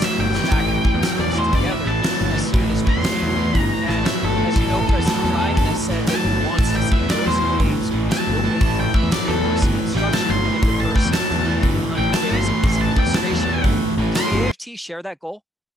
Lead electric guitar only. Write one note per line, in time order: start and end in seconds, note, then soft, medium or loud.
0.04 0.20 E5 medium
0.20 1.17 G5 medium
1.21 1.38 D5 medium
1.38 1.54 C5 medium
1.54 1.70 D5 medium
1.71 1.87 E5 medium
1.87 2.36 A5 loud
2.89 3.60 C6 loud
3.60 3.86 A#5 loud
3.89 4.05 A5 medium
4.06 4.22 E5 medium
4.24 5.71 A4 loud
6.09 6.74 A5 medium
6.76 6.92 G5 medium
6.93 7.09 E5 medium
7.11 7.26 D5 medium
7.27 7.53 C5 medium
8.12 8.76 A5 loud
8.80 8.94 G5 medium
8.94 9.12 E5 medium
9.12 9.28 D5 medium
9.28 9.55 A4 medium
9.97 10.13 G5 medium
10.14 10.29 A5 medium
10.30 10.78 C6 medium
10.80 10.96 A5 medium
10.96 11.12 G5 medium
11.12 11.61 A5 loud
11.98 12.13 G5 loud
12.13 12.29 A5 medium
12.30 12.79 C6 medium
12.81 12.97 A5 medium
12.99 13.15 G5 medium
13.15 13.63 A5 loud
14.16 14.52 C6 loud